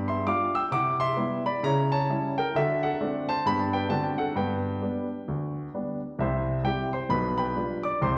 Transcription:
0.00 0.19 G2 medium
0.00 0.28 B3 soft
0.00 0.28 D5 medium
0.00 0.28 B5 medium
0.08 0.26 E5 medium
0.08 0.26 C6 medium
0.26 0.51 G3 soft
0.26 0.51 D4 soft
0.26 0.51 F4 soft
0.26 0.53 F5 medium
0.26 0.54 D6 medium
0.55 0.72 G5 medium
0.55 0.72 E6 medium
0.71 1.10 C3 medium
0.71 0.98 E4 soft
0.71 0.98 F#5 medium
0.71 1.00 D6 loud
1.00 1.43 E5 medium
1.00 1.45 C6 loud
1.17 1.42 G3 soft
1.17 1.42 B3 soft
1.17 1.42 E4 soft
1.46 1.63 D5 medium
1.46 1.64 B5 medium
1.63 2.02 C#3 medium
1.63 1.90 E4 medium
1.63 1.90 C#5 medium
1.63 1.91 A#5 loud
1.92 2.34 C#5 medium
1.92 2.37 A5 medium
2.09 2.34 G3 soft
2.09 2.35 C#4 soft
2.09 2.35 E4 medium
2.38 2.55 A#4 medium
2.38 2.55 G5 medium
2.55 2.93 D3 medium
2.55 2.81 F#4 medium
2.55 2.82 A4 medium
2.55 2.83 E5 loud
2.83 3.25 A4 medium
2.83 3.28 F#5 medium
3.01 3.26 A3 soft
3.01 3.26 C4 soft
3.01 3.26 D4 medium
3.29 3.45 C5 medium
3.29 3.46 A5 medium
3.46 3.84 G2 medium
3.46 3.71 G3 soft
3.46 3.72 B3 medium
3.46 3.71 D4 soft
3.46 3.60 B5 loud
3.59 3.73 A5 medium
3.73 3.90 B4 medium
3.73 3.91 G5 medium
3.89 4.29 D3 medium
3.89 4.15 A3 soft
3.89 4.15 C4 soft
3.89 4.15 D4 soft
3.89 4.16 F#4 soft
3.89 4.04 A5 medium
4.03 4.18 G5 medium
4.18 4.36 A4 medium
4.18 4.36 F#5 medium
4.36 4.75 G2 medium
4.36 4.62 B3 soft
4.36 5.97 B4 soft
4.36 6.01 G5 medium
4.82 5.07 G3 soft
4.82 5.07 B3 soft
4.82 5.07 D4 soft
5.28 5.67 D2 medium
5.75 5.99 G3 soft
5.75 5.99 B3 soft
5.75 5.99 D4 soft
6.19 6.58 C2 medium
6.19 6.58 C3 medium
6.19 6.63 E4 medium
6.19 6.63 C5 medium
6.19 6.66 E5 medium
6.63 6.89 G3 soft
6.63 6.90 C4 soft
6.63 6.90 E4 soft
6.63 6.91 G4 medium
6.63 6.92 G5 medium
6.93 7.10 C5 medium
6.93 7.11 C6 medium
7.09 7.49 B1 medium
7.09 7.49 B2 medium
7.09 7.37 B4 medium
7.09 7.36 B5 medium
7.38 7.81 B4 medium
7.38 7.81 G5 medium
7.38 7.84 B5 medium
7.56 7.81 G3 soft
7.56 7.81 D4 soft
7.56 7.82 F4 soft
7.83 8.01 D5 medium
7.83 8.02 D6 medium
8.01 8.17 C2 medium
8.01 8.17 C3 medium
8.01 8.17 C5 medium
8.01 8.17 C6 medium

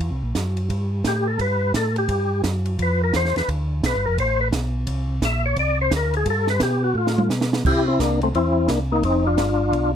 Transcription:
0.00 0.11 E2 medium
0.00 kick soft
0.00 ride medium
0.10 0.23 C2 medium
0.22 0.34 A#1 medium
0.35 0.69 F#2 medium
0.35 kick soft
0.35 snare medium
0.35 hi-hat pedal medium
0.35 ride medium
0.57 ride soft
0.69 1.04 G2 medium
0.69 kick soft
0.69 ride medium
1.04 1.38 A2 medium
1.04 1.27 G4 medium
1.04 kick soft
1.04 snare medium
1.04 hi-hat pedal medium
1.04 ride medium
1.28 1.40 A4 medium
1.39 1.73 G2 medium
1.39 1.73 B4 medium
1.39 kick soft
1.39 ride medium
1.74 2.08 A2 medium
1.74 1.96 A4 medium
1.74 kick soft
1.74 snare medium
1.74 hi-hat pedal medium
1.74 ride medium
1.96 2.42 G4 medium
1.96 ride medium
2.08 2.43 G2 medium
2.08 kick soft
2.08 ride medium
2.44 2.77 F#2 medium
2.44 kick soft
2.44 snare medium
2.44 hi-hat pedal soft
2.44 ride medium
2.65 ride medium
2.79 3.12 F2 medium
2.79 3.02 B4 medium
2.79 kick soft
2.79 ride medium
3.04 3.15 A#4 medium
3.13 3.33 E2 medium
3.13 3.36 C5 medium
3.13 kick soft
3.13 snare medium
3.13 hi-hat pedal soft
3.13 ride medium
3.25 snare soft
3.36 3.42 E2 soft
3.36 3.49 B4 medium
3.36 snare soft
3.36 ride soft
3.48 3.82 D2 medium
3.48 kick soft
3.48 ride medium
3.83 3.94 B1 medium
3.83 4.06 B4 medium
3.83 kick soft
3.83 snare medium
3.83 hi-hat pedal medium
3.83 ride medium
3.96 4.07 G1 medium
4.06 4.18 F1 medium
4.06 4.18 A#4 medium
4.18 4.51 A1 medium
4.18 4.40 C5 medium
4.18 kick soft
4.18 ride medium
4.41 4.48 B4 loud
4.52 4.86 B1 medium
4.52 kick soft
4.52 snare medium
4.52 hi-hat pedal soft
4.52 ride medium
4.87 5.21 C2 medium
4.87 kick soft
4.87 ride medium
5.21 5.55 A#1 loud
5.21 5.44 E5 medium
5.21 kick soft
5.21 snare medium
5.21 hi-hat pedal medium
5.21 ride medium
5.46 5.57 C#5 medium
5.56 5.90 C2 medium
5.56 5.79 D5 loud
5.56 kick soft
5.56 ride medium
5.81 5.93 C5 medium
5.91 6.25 D2 medium
5.91 kick soft
5.91 snare medium
5.91 hi-hat pedal medium
5.91 ride medium
5.96 6.15 A#4 medium
6.14 6.28 G#4 medium
6.14 ride soft
6.26 6.60 G2 medium
6.26 kick soft
6.26 ride medium
6.30 6.49 A4 medium
6.47 6.62 B4 loud
6.47 snare soft
6.60 6.94 B2 loud
6.60 6.83 G4 medium
6.60 kick soft
6.60 snare medium
6.60 hi-hat pedal medium
6.60 ride medium
6.84 6.96 F#4 medium
6.95 7.29 A2 medium
6.95 7.29 F4 medium
7.07 snare medium
7.18 mid tom medium
7.29 7.63 B2 loud
7.29 snare medium
7.29 hi-hat pedal medium
7.41 snare medium
7.53 snare medium
7.65 7.98 C3 medium
7.65 7.86 E4 medium
7.65 7.86 G4 loud
7.65 kick medium
7.65 crash medium
7.88 7.99 C4 medium
7.88 7.99 E4 medium
7.99 8.33 C2 loud
7.99 8.20 A#3 medium
7.99 8.20 D4 medium
7.99 kick soft
7.99 snare medium
7.99 hi-hat pedal medium
7.99 ride medium
8.21 8.29 A3 medium
8.21 8.29 C4 medium
8.21 ride soft
8.34 8.68 E2 medium
8.34 8.67 C4 medium
8.34 8.71 E4 medium
8.34 kick soft
8.34 ride medium
8.68 9.02 C2 medium
8.68 8.79 A#3 medium
8.68 8.79 D4 medium
8.68 kick soft
8.68 snare medium
8.68 hi-hat pedal medium
8.68 ride medium
8.92 9.03 A#3 medium
8.92 9.04 D#4 medium
9.02 9.37 F1 medium
9.02 9.25 C4 medium
9.02 9.27 D#4 medium
9.02 kick soft
9.02 ride medium
9.27 9.91 D4 medium
9.27 9.92 F4 medium
9.37 9.72 G1 medium
9.37 kick soft
9.37 snare medium
9.37 hi-hat pedal medium
9.37 ride medium
9.72 9.95 B1 medium
9.72 kick soft
9.72 ride medium

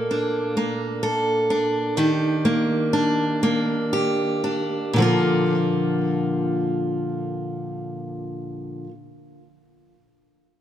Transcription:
0.00 1.97 A#2 medium
0.00 0.56 A#3 soft
0.00 1.02 A4 medium
0.11 1.50 D4 soft
0.57 2.45 A#3 soft
1.03 1.97 A4 medium
1.50 2.93 D4 soft
1.97 4.96 D#3 medium
1.97 3.92 G4 medium
2.45 3.42 A#3 soft
2.93 4.43 D4 soft
3.43 5.00 A#3 soft
3.93 5.04 G4 soft
4.44 5.02 D4 soft
4.93 8.84 A#2 soft
4.93 8.86 D3 soft
4.98 8.89 F3 soft
4.98 8.90 A#3 soft
4.98 8.92 F4 medium
5.04 8.94 A4 soft

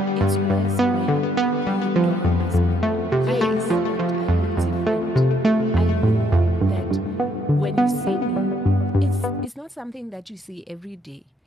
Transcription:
0.21 0.34 G2 medium
0.50 0.78 G2 medium
0.79 1.00 B3 medium
1.08 1.21 D3 medium
1.37 1.50 B3 loud
1.67 1.88 G3 medium
1.96 2.08 F3 medium
2.25 2.37 F2 medium
2.54 2.81 F2 medium
2.83 3.04 A3 medium
3.12 3.25 C3 medium
3.41 3.54 A3 medium
3.70 3.91 F3 medium
3.99 4.12 F3 medium
4.28 4.41 F2 medium
4.57 4.85 F2 medium
4.87 5.08 A3 medium
5.16 5.28 C3 medium
5.45 5.58 A3 loud
5.74 5.95 F2 medium
6.03 6.24 A2 medium
6.32 6.54 F2 loud
6.61 6.74 G2 medium
6.91 7.18 G2 medium
7.20 7.41 B3 medium
7.49 7.62 D3 medium
7.78 7.91 B3 loud
8.07 8.28 G3 medium
8.36 8.49 G3 medium
8.66 8.78 G2 medium
8.95 9.22 G2 medium
9.24 9.45 B3 medium

